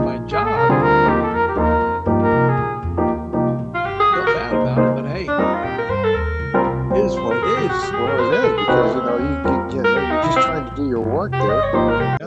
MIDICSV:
0, 0, Header, 1, 6, 480
1, 0, Start_track
1, 0, Tempo, 254345
1, 60, Time_signature, 4, 2, 24, 8
1, 22973, End_track
2, 0, Start_track
2, 0, Title_t, "Trumpet"
2, 0, Program_c, 0, 56
2, 605, Note_on_c, 0, 68, 81
2, 835, Note_off_c, 0, 68, 0
2, 852, Note_on_c, 0, 69, 85
2, 1071, Note_on_c, 0, 70, 91
2, 1099, Note_off_c, 0, 69, 0
2, 1319, Note_off_c, 0, 70, 0
2, 1330, Note_on_c, 0, 68, 85
2, 1553, Note_on_c, 0, 70, 97
2, 1581, Note_off_c, 0, 68, 0
2, 2053, Note_on_c, 0, 67, 84
2, 2082, Note_off_c, 0, 70, 0
2, 2298, Note_off_c, 0, 67, 0
2, 2310, Note_on_c, 0, 69, 83
2, 2532, Note_on_c, 0, 70, 91
2, 2560, Note_off_c, 0, 69, 0
2, 2777, Note_off_c, 0, 70, 0
2, 2792, Note_on_c, 0, 67, 64
2, 2998, Note_on_c, 0, 70, 79
2, 3027, Note_off_c, 0, 67, 0
2, 3731, Note_off_c, 0, 70, 0
2, 4197, Note_on_c, 0, 70, 87
2, 4699, Note_on_c, 0, 68, 82
2, 4727, Note_off_c, 0, 70, 0
2, 5162, Note_off_c, 0, 68, 0
2, 22973, End_track
3, 0, Start_track
3, 0, Title_t, "Alto saxophone"
3, 0, Program_c, 1, 65
3, 7073, Note_on_c, 1, 65, 74
3, 7279, Note_on_c, 1, 67, 66
3, 7308, Note_off_c, 1, 65, 0
3, 7536, Note_off_c, 1, 67, 0
3, 7547, Note_on_c, 1, 68, 90
3, 7796, Note_on_c, 1, 66, 72
3, 7824, Note_off_c, 1, 68, 0
3, 8043, Note_off_c, 1, 66, 0
3, 8054, Note_on_c, 1, 70, 94
3, 8167, Note_off_c, 1, 70, 0
3, 9963, Note_on_c, 1, 62, 80
3, 10181, Note_on_c, 1, 63, 68
3, 10209, Note_off_c, 1, 62, 0
3, 10447, Note_on_c, 1, 65, 66
3, 10476, Note_off_c, 1, 63, 0
3, 10631, Note_on_c, 1, 67, 75
3, 10659, Note_off_c, 1, 65, 0
3, 10903, Note_off_c, 1, 67, 0
3, 10914, Note_on_c, 1, 70, 76
3, 11123, Note_on_c, 1, 72, 85
3, 11152, Note_off_c, 1, 70, 0
3, 11400, Note_on_c, 1, 69, 73
3, 11429, Note_off_c, 1, 72, 0
3, 11594, Note_on_c, 1, 70, 71
3, 11622, Note_off_c, 1, 69, 0
3, 12554, Note_off_c, 1, 70, 0
3, 13529, Note_on_c, 1, 72, 73
3, 13781, Note_off_c, 1, 72, 0
3, 13793, Note_on_c, 1, 70, 80
3, 14016, Note_on_c, 1, 68, 72
3, 14044, Note_off_c, 1, 70, 0
3, 14266, Note_off_c, 1, 68, 0
3, 14278, Note_on_c, 1, 67, 76
3, 14520, Note_on_c, 1, 66, 74
3, 14548, Note_off_c, 1, 67, 0
3, 14751, Note_off_c, 1, 66, 0
3, 14763, Note_on_c, 1, 67, 69
3, 14976, Note_on_c, 1, 68, 69
3, 15005, Note_off_c, 1, 67, 0
3, 15238, Note_on_c, 1, 70, 80
3, 15266, Note_off_c, 1, 68, 0
3, 15461, Note_on_c, 1, 72, 84
3, 15489, Note_off_c, 1, 70, 0
3, 15695, Note_off_c, 1, 72, 0
3, 15706, Note_on_c, 1, 71, 88
3, 15921, Note_on_c, 1, 69, 74
3, 15949, Note_off_c, 1, 71, 0
3, 16172, Note_off_c, 1, 69, 0
3, 16184, Note_on_c, 1, 68, 75
3, 16385, Note_on_c, 1, 66, 69
3, 16414, Note_off_c, 1, 68, 0
3, 16655, Note_off_c, 1, 66, 0
3, 16666, Note_on_c, 1, 57, 59
3, 16867, Note_on_c, 1, 60, 69
3, 16895, Note_off_c, 1, 57, 0
3, 17142, Note_on_c, 1, 61, 74
3, 17171, Note_off_c, 1, 60, 0
3, 17826, Note_off_c, 1, 61, 0
3, 18575, Note_on_c, 1, 70, 85
3, 18803, Note_on_c, 1, 67, 78
3, 18831, Note_off_c, 1, 70, 0
3, 19071, Note_on_c, 1, 63, 83
3, 19099, Note_off_c, 1, 67, 0
3, 19303, Note_on_c, 1, 64, 82
3, 19331, Note_off_c, 1, 63, 0
3, 19545, Note_off_c, 1, 64, 0
3, 19556, Note_on_c, 1, 60, 88
3, 19673, Note_off_c, 1, 60, 0
3, 21375, Note_on_c, 1, 67, 70
3, 21519, Note_on_c, 1, 72, 74
3, 21547, Note_off_c, 1, 67, 0
3, 21684, Note_on_c, 1, 75, 83
3, 21712, Note_off_c, 1, 72, 0
3, 21949, Note_on_c, 1, 73, 95
3, 21978, Note_off_c, 1, 75, 0
3, 22175, Note_on_c, 1, 72, 77
3, 22203, Note_off_c, 1, 73, 0
3, 22434, Note_on_c, 1, 70, 83
3, 22462, Note_off_c, 1, 72, 0
3, 22645, Note_on_c, 1, 67, 75
3, 22673, Note_off_c, 1, 70, 0
3, 22914, Note_on_c, 1, 65, 82
3, 22942, Note_off_c, 1, 67, 0
3, 22973, Note_off_c, 1, 65, 0
3, 22973, End_track
4, 0, Start_track
4, 0, Title_t, "Grand piano"
4, 0, Program_c, 2, 0
4, 1305, Note_on_c, 2, 50, 75
4, 1307, Note_on_c, 2, 55, 63
4, 1316, Note_on_c, 2, 60, 68
4, 1319, Note_on_c, 2, 65, 76
4, 1945, Note_off_c, 2, 50, 0
4, 1946, Note_off_c, 2, 55, 0
4, 1950, Note_off_c, 2, 60, 0
4, 1952, Note_off_c, 2, 65, 0
4, 1979, Note_on_c, 2, 53, 71
4, 1992, Note_on_c, 2, 58, 66
4, 1997, Note_on_c, 2, 63, 64
4, 1998, Note_on_c, 2, 67, 82
4, 2233, Note_off_c, 2, 53, 0
4, 2239, Note_off_c, 2, 58, 0
4, 2242, Note_off_c, 2, 63, 0
4, 2242, Note_off_c, 2, 67, 0
4, 2941, Note_on_c, 2, 53, 62
4, 2948, Note_on_c, 2, 58, 57
4, 2957, Note_on_c, 2, 63, 60
4, 2964, Note_on_c, 2, 65, 70
4, 3194, Note_off_c, 2, 53, 0
4, 3197, Note_off_c, 2, 58, 0
4, 3202, Note_off_c, 2, 63, 0
4, 3206, Note_off_c, 2, 65, 0
4, 3891, Note_on_c, 2, 53, 67
4, 3895, Note_on_c, 2, 58, 58
4, 3900, Note_on_c, 2, 63, 57
4, 3910, Note_on_c, 2, 67, 67
4, 4602, Note_off_c, 2, 53, 0
4, 4604, Note_off_c, 2, 58, 0
4, 4606, Note_off_c, 2, 63, 0
4, 4611, Note_off_c, 2, 67, 0
4, 5612, Note_on_c, 2, 58, 56
4, 5613, Note_on_c, 2, 53, 61
4, 5619, Note_on_c, 2, 63, 59
4, 5629, Note_on_c, 2, 67, 73
4, 5800, Note_off_c, 2, 53, 0
4, 5800, Note_off_c, 2, 58, 0
4, 5804, Note_off_c, 2, 63, 0
4, 5809, Note_off_c, 2, 67, 0
4, 6279, Note_on_c, 2, 53, 62
4, 6288, Note_on_c, 2, 58, 49
4, 6298, Note_on_c, 2, 63, 55
4, 6311, Note_on_c, 2, 67, 60
4, 6545, Note_off_c, 2, 53, 0
4, 6549, Note_off_c, 2, 58, 0
4, 6554, Note_off_c, 2, 63, 0
4, 6561, Note_off_c, 2, 67, 0
4, 8510, Note_on_c, 2, 58, 59
4, 8511, Note_on_c, 2, 63, 59
4, 8513, Note_on_c, 2, 68, 57
4, 8525, Note_on_c, 2, 72, 64
4, 8691, Note_off_c, 2, 58, 0
4, 8691, Note_off_c, 2, 63, 0
4, 8692, Note_off_c, 2, 68, 0
4, 8698, Note_off_c, 2, 72, 0
4, 8988, Note_on_c, 2, 58, 74
4, 8996, Note_on_c, 2, 68, 63
4, 9000, Note_on_c, 2, 63, 64
4, 9012, Note_on_c, 2, 72, 75
4, 9170, Note_off_c, 2, 58, 0
4, 9174, Note_off_c, 2, 68, 0
4, 9176, Note_off_c, 2, 63, 0
4, 9182, Note_off_c, 2, 72, 0
4, 10154, Note_on_c, 2, 55, 60
4, 10162, Note_on_c, 2, 60, 58
4, 10171, Note_on_c, 2, 65, 56
4, 10181, Note_on_c, 2, 70, 66
4, 10404, Note_off_c, 2, 55, 0
4, 10408, Note_off_c, 2, 60, 0
4, 10413, Note_off_c, 2, 65, 0
4, 10418, Note_off_c, 2, 70, 0
4, 12339, Note_on_c, 2, 55, 73
4, 12350, Note_on_c, 2, 60, 65
4, 12356, Note_on_c, 2, 65, 71
4, 12356, Note_on_c, 2, 70, 81
4, 12526, Note_off_c, 2, 55, 0
4, 12532, Note_off_c, 2, 60, 0
4, 12535, Note_off_c, 2, 65, 0
4, 12535, Note_off_c, 2, 70, 0
4, 13024, Note_on_c, 2, 55, 51
4, 13029, Note_on_c, 2, 60, 45
4, 13037, Note_on_c, 2, 65, 45
4, 13042, Note_on_c, 2, 72, 57
4, 13509, Note_off_c, 2, 55, 0
4, 13511, Note_off_c, 2, 60, 0
4, 13515, Note_off_c, 2, 65, 0
4, 13518, Note_off_c, 2, 72, 0
4, 16378, Note_on_c, 2, 60, 70
4, 16383, Note_on_c, 2, 63, 64
4, 16392, Note_on_c, 2, 66, 58
4, 16398, Note_on_c, 2, 71, 75
4, 16635, Note_off_c, 2, 60, 0
4, 16638, Note_off_c, 2, 63, 0
4, 16643, Note_off_c, 2, 66, 0
4, 16645, Note_off_c, 2, 71, 0
4, 17817, Note_on_c, 2, 55, 59
4, 17834, Note_on_c, 2, 60, 53
4, 17837, Note_on_c, 2, 65, 56
4, 17843, Note_on_c, 2, 70, 69
4, 18074, Note_off_c, 2, 55, 0
4, 18083, Note_off_c, 2, 60, 0
4, 18084, Note_off_c, 2, 65, 0
4, 18087, Note_off_c, 2, 70, 0
4, 22135, Note_on_c, 2, 53, 64
4, 22143, Note_on_c, 2, 58, 60
4, 22150, Note_on_c, 2, 63, 59
4, 22156, Note_on_c, 2, 67, 69
4, 22388, Note_off_c, 2, 53, 0
4, 22392, Note_off_c, 2, 58, 0
4, 22395, Note_off_c, 2, 63, 0
4, 22398, Note_off_c, 2, 67, 0
4, 22973, End_track
5, 0, Start_track
5, 0, Title_t, "Upright bass"
5, 0, Program_c, 3, 32
5, 56, Note_on_c, 3, 34, 80
5, 524, Note_off_c, 3, 34, 0
5, 537, Note_on_c, 3, 32, 85
5, 1005, Note_off_c, 3, 32, 0
5, 1023, Note_on_c, 3, 36, 85
5, 1489, Note_off_c, 3, 36, 0
5, 1500, Note_on_c, 3, 38, 93
5, 1968, Note_off_c, 3, 38, 0
5, 1978, Note_on_c, 3, 39, 80
5, 2447, Note_off_c, 3, 39, 0
5, 2471, Note_on_c, 3, 41, 89
5, 2921, Note_off_c, 3, 41, 0
5, 2932, Note_on_c, 3, 39, 84
5, 3404, Note_off_c, 3, 39, 0
5, 3413, Note_on_c, 3, 41, 91
5, 3868, Note_off_c, 3, 41, 0
5, 3879, Note_on_c, 3, 43, 88
5, 4354, Note_off_c, 3, 43, 0
5, 4365, Note_on_c, 3, 48, 87
5, 4841, Note_off_c, 3, 48, 0
5, 4852, Note_on_c, 3, 46, 88
5, 5325, Note_off_c, 3, 46, 0
5, 5333, Note_on_c, 3, 41, 91
5, 5785, Note_off_c, 3, 41, 0
5, 5797, Note_on_c, 3, 39, 74
5, 6269, Note_off_c, 3, 39, 0
5, 6281, Note_on_c, 3, 36, 79
5, 6760, Note_off_c, 3, 36, 0
5, 6769, Note_on_c, 3, 34, 77
5, 7240, Note_off_c, 3, 34, 0
5, 7252, Note_on_c, 3, 31, 77
5, 7726, Note_off_c, 3, 31, 0
5, 7745, Note_on_c, 3, 32, 70
5, 8207, Note_off_c, 3, 32, 0
5, 8219, Note_on_c, 3, 34, 85
5, 8685, Note_off_c, 3, 34, 0
5, 8696, Note_on_c, 3, 36, 87
5, 9169, Note_off_c, 3, 36, 0
5, 9189, Note_on_c, 3, 37, 85
5, 9652, Note_off_c, 3, 37, 0
5, 9663, Note_on_c, 3, 39, 70
5, 10133, Note_off_c, 3, 39, 0
5, 10151, Note_on_c, 3, 41, 80
5, 10618, Note_off_c, 3, 41, 0
5, 10629, Note_on_c, 3, 46, 79
5, 11082, Note_off_c, 3, 46, 0
5, 11093, Note_on_c, 3, 43, 86
5, 11569, Note_off_c, 3, 43, 0
5, 11578, Note_on_c, 3, 39, 82
5, 12051, Note_off_c, 3, 39, 0
5, 12065, Note_on_c, 3, 37, 83
5, 12522, Note_off_c, 3, 37, 0
5, 12533, Note_on_c, 3, 36, 82
5, 13009, Note_off_c, 3, 36, 0
5, 13031, Note_on_c, 3, 34, 84
5, 13497, Note_off_c, 3, 34, 0
5, 13522, Note_on_c, 3, 32, 75
5, 13976, Note_off_c, 3, 32, 0
5, 13988, Note_on_c, 3, 30, 84
5, 14456, Note_off_c, 3, 30, 0
5, 14464, Note_on_c, 3, 34, 80
5, 14612, Note_on_c, 3, 32, 50
5, 14641, Note_off_c, 3, 34, 0
5, 14756, Note_off_c, 3, 32, 0
5, 14767, Note_on_c, 3, 30, 55
5, 14913, Note_off_c, 3, 30, 0
5, 14924, Note_on_c, 3, 32, 87
5, 15403, Note_off_c, 3, 32, 0
5, 15414, Note_on_c, 3, 33, 71
5, 15879, Note_off_c, 3, 33, 0
5, 15891, Note_on_c, 3, 35, 78
5, 16366, Note_off_c, 3, 35, 0
5, 16375, Note_on_c, 3, 36, 85
5, 16642, Note_off_c, 3, 36, 0
5, 16855, Note_on_c, 3, 38, 83
5, 17321, Note_off_c, 3, 38, 0
5, 17333, Note_on_c, 3, 39, 80
5, 17799, Note_off_c, 3, 39, 0
5, 17810, Note_on_c, 3, 41, 90
5, 18276, Note_off_c, 3, 41, 0
5, 18287, Note_on_c, 3, 43, 91
5, 18763, Note_off_c, 3, 43, 0
5, 18786, Note_on_c, 3, 39, 84
5, 19245, Note_off_c, 3, 39, 0
5, 19256, Note_on_c, 3, 36, 81
5, 19424, Note_off_c, 3, 36, 0
5, 19424, Note_on_c, 3, 34, 56
5, 19559, Note_off_c, 3, 34, 0
5, 19571, Note_on_c, 3, 31, 59
5, 19726, Note_off_c, 3, 31, 0
5, 19736, Note_on_c, 3, 34, 87
5, 20206, Note_off_c, 3, 34, 0
5, 20217, Note_on_c, 3, 32, 83
5, 20672, Note_off_c, 3, 32, 0
5, 20683, Note_on_c, 3, 31, 84
5, 21157, Note_off_c, 3, 31, 0
5, 21167, Note_on_c, 3, 29, 75
5, 21639, Note_off_c, 3, 29, 0
5, 21652, Note_on_c, 3, 31, 90
5, 22121, Note_off_c, 3, 31, 0
5, 22135, Note_on_c, 3, 32, 81
5, 22587, Note_off_c, 3, 32, 0
5, 22598, Note_on_c, 3, 36, 87
5, 22973, Note_off_c, 3, 36, 0
5, 22973, End_track
6, 0, Start_track
6, 0, Title_t, "Muted upright bass strokes"
6, 16666, Note_on_c, 9, 29, 40
6, 16854, Note_off_c, 9, 29, 0
6, 22973, End_track
0, 0, End_of_file